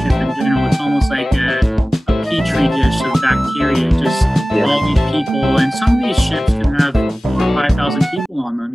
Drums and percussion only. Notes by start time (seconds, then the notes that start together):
0.10 kick, closed hi-hat
0.40 closed hi-hat
0.72 snare, closed hi-hat
1.01 kick, closed hi-hat
1.32 kick, closed hi-hat
1.48 snare
1.62 kick, snare, closed hi-hat
1.78 kick
1.92 snare, closed hi-hat
2.09 kick
2.23 snare, open hi-hat
2.53 closed hi-hat
2.83 kick, closed hi-hat
3.14 snare, closed hi-hat
3.44 closed hi-hat
3.75 closed hi-hat
3.91 kick, snare
4.06 snare, closed hi-hat
4.21 kick
4.36 snare, closed hi-hat
4.52 snare
4.66 snare, open hi-hat
4.83 snare
4.96 kick, closed hi-hat
5.26 closed hi-hat
5.57 snare, closed hi-hat
5.87 kick, closed hi-hat
6.18 kick, closed hi-hat
6.34 snare
6.48 kick, snare, closed hi-hat
6.64 kick
6.79 snare, closed hi-hat
6.95 kick
7.09 snare, open hi-hat
7.40 closed hi-hat
7.69 kick, closed hi-hat
8.00 snare, closed hi-hat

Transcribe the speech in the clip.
ship in general, it's almost like a, a petri dish of bacteria. Just yeah. all these people, and some of these ships can have four or five thousand people on them.